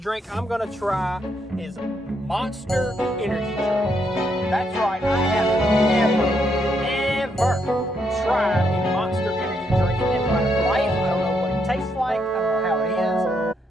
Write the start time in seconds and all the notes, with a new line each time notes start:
0.35 F#2
0.64 A3 C#4 C#5
0.93 C#2
1.23 A3 C#4 C#5
1.51 F#2
1.80 A3 C#4 C#5
2.09 C#2
2.39 A3 C#4 C#5
2.69 F#1 F#2 F#3, triangle
2.98 B3 C#4 F#4 A4 C#5
3.27 C#2 A3 F#4
3.57 G#3 C#4 F#4 A4 C#5
3.86 F#1 F#2 F#3 B4
4.15 C4 F#4 A4 D#5
4.44 F#2 A4
4.72 C4 F#4 G#4 A4 D#5
5.01 F#1 F#2 C#4 F#4 A4 F#5
5.31 A3
5.60 D2 G#3 D4 F#4 B4 F#5
5.88 F#3
6.12 F#3
6.18 C#2 F3 C#4 G#4 C#5
6.77 C#2
7.08 D2
7.37 F#1 F#2 F#3, triangle
7.68 B3 C#4 F#4 A4 C#5
7.96 C#2 A3 F#4
8.26 G#3 C#4 F#4 A4 C#5
8.54 F#1 F#2 F#3 A4
8.84 C4 F#4 G#4 A4 D#5
9.12 F#2 A4
9.42 C4 F#4 A4 D#5
9.71 F#1 F#2 F#3 A4
10.00 B3 C#4 F#4 A4 C#5
10.28 C#2 A3 C#5
10.59 C#4 F4 B4 C#5
10.75 G#3
10.88 F#1 F#2 F#3 A4
11.19 C#4 F#4 A4 C#5
11.49 C#2
11.79 C#4 F#4 A4 C#5
12.09 A3 C#5 E5
12.96 F#3
13.25 E3 B4 D5